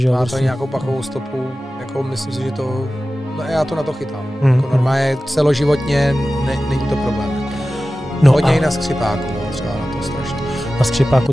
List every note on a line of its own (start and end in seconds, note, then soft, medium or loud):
0.18 2.67 G#2 soft
0.18 2.86 C#4 soft
0.23 2.84 F4 soft
0.23 4.15 G#4 soft
0.29 5.30 G#2 soft
0.29 0.50 G#3 soft
0.29 2.81 C#4 soft
0.29 2.81 G#4 soft
0.51 0.73 C#4 soft
0.74 0.95 F4 soft
0.95 1.17 C#4 soft
1.16 1.38 G#3 soft
1.37 1.59 C#4 soft
1.60 1.81 F4 soft
1.79 2.01 C#4 soft
2.00 2.22 G#3 soft
2.19 2.42 C#4 soft
2.40 2.63 F4 soft
2.61 2.84 C#4 soft
2.68 5.49 G#2 soft
2.72 5.51 C4 soft
2.77 5.54 F#4 soft
2.81 3.03 G#3 soft
2.81 5.29 C4 soft
2.81 5.56 A4 soft
2.81 5.29 A4 soft
3.03 3.25 C4 soft
3.23 3.46 D#4 soft
3.43 3.67 F#4 soft
3.65 3.88 D#4 soft
3.89 4.12 C4 soft
4.10 4.34 G#3 soft
4.34 4.58 C4 soft
4.57 4.82 D#4 soft
4.81 5.06 F#4 soft
5.05 5.30 D#4 soft
5.29 5.53 C4 soft
5.53 8.06 C#2 soft
5.53 8.13 C#3 soft
5.53 6.80 A#3 soft
5.53 8.06 C#4 soft
5.53 8.06 G#4 soft
5.53 5.94 C#5 soft
5.53 6.80 A#5 medium
5.77 6.18 F4 soft
5.96 7.24 G#3 soft
5.96 6.40 A#4 soft
6.19 7.03 F4 soft
6.39 6.83 G#4 soft
6.62 7.45 C#4 soft
6.81 7.27 G#3 soft
6.81 7.66 G#4 soft
6.81 7.25 D#5 soft
6.81 7.26 G#5 soft
7.04 7.87 F4 soft
7.25 8.10 F#3 soft
7.25 10.70 G#3 soft
7.25 7.67 C#5 soft
7.25 8.10 F#5 soft
7.46 8.50 C#4 soft
7.67 8.29 G#4 soft
7.67 8.10 A#4 soft
7.88 9.12 F4 soft
8.09 10.64 F1 soft
8.09 10.63 F2 soft
8.09 11.08 F3 soft
8.09 9.35 F3 medium
8.09 9.74 C#4 soft
8.09 9.74 G#4 soft
8.09 8.52 G#4 soft
8.09 9.35 F5 medium
8.30 8.71 G#4 soft
8.51 9.75 C#4 soft
8.51 8.93 C5 soft
8.72 9.53 G#4 soft
8.92 9.32 C#5 soft
8.92 9.35 C#5 soft
9.13 9.96 F4 soft
9.33 9.77 D#3 soft
9.33 9.76 C5 soft
9.33 10.19 C#5 soft
9.33 9.76 D#5 medium
9.54 10.42 G#4 soft
9.75 10.66 C#3 soft
9.75 11.27 C#4 soft
9.75 10.65 C#4 soft
9.75 10.65 G#4 soft
9.75 10.20 A#4 soft
9.75 10.67 C#5 medium
9.98 10.86 F4 soft
10.21 10.67 G#4 soft
10.21 11.27 C#5 soft
10.44 10.70 G#4 soft
10.66 11.27 A#1 soft
10.66 11.27 A#2 soft
10.66 11.27 A#3 medium
10.66 11.27 C#4 soft
10.66 11.27 A#4 soft
10.66 11.08 C#5 medium
10.66 11.27 A#5 medium
10.88 11.27 F4 soft
11.08 11.27 F3 soft
11.08 11.27 C5 soft